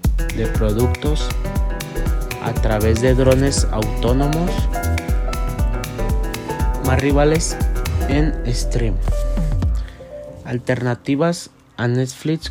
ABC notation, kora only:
X:1
M:4/4
L:1/16
Q:"Swing 16ths" 1/4=119
K:Em
V:1 name="Kora" clef=bass
z E, z E, B,, z B, z D B,, z G, z E, z E, | B,, z B, z D B,, z G, z E, z E, B,, z B, z | D B,, z G, z E, z E, B,, z B, z D B,, z G, | z E, z E, B,, z B, z D B,, z E, z B,, z E, |
E,2 z12 z2 | z16 |]